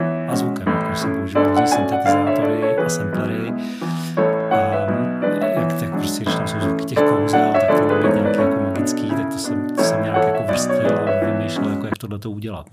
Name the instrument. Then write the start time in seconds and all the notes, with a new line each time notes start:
grand piano
Already playing: E2 E3 C#5 E5
0.31 G#3 C#4 F#4
0.66 A1 A2
1.01 A3 C#4 E4
1.35 D2 D3 A4 D5
1.56 D5 F#5
1.72 A3 C#4 F#4 D5 G#5
1.92 D5 F#5
2.06 D2 D3 D5 F5
2.27 C#5 E5
2.41 A3 D4 F4 A4 D5
2.62 A4 C#5
2.78 E2 E3 G#4 B4
3.12 B1 B2
3.47 G#3 B3 E4
3.81 E2 E3
4.17 A1 A2 A4 C#5
4.51 E3 A3 E4 C#5 F#5
4.72 B4 E5
4.88 B1 B2
5.22 E3 G#3 D4 B4 D5
5.41 C#5 E5
5.56 E2 E3
5.92 F#3 G#3 D4
6.26 A1 A2
6.62 E3 A3 C#4
6.96 D2 D3 A4 D5
7.33 F#3 A3 D4 D5 F#5
7.54 C#5 E5
7.68 D2 D3 F3 A3 D4 A4 D5
7.90 G#4 B4
8.03 G#1 G#2 E3 B3 E4 A4 C#5
8.25 B4 D5
8.38 A2 C#4 A4 C#5
8.74 B2 D4
9.09 C#3 E4
9.44 B2 D4
9.78 A1 A2 E4 A4 C#5
10.14 E3 A3 E4 A4 C#5 F#5
10.35 E5
10.48 B1 B2 D5
10.69 C#5
10.84 E3 G#3 E4 G#4 B4 D5
11.07 B4 C#5 E5
11.21 E2 E3
11.56 F#3 G#3 C#4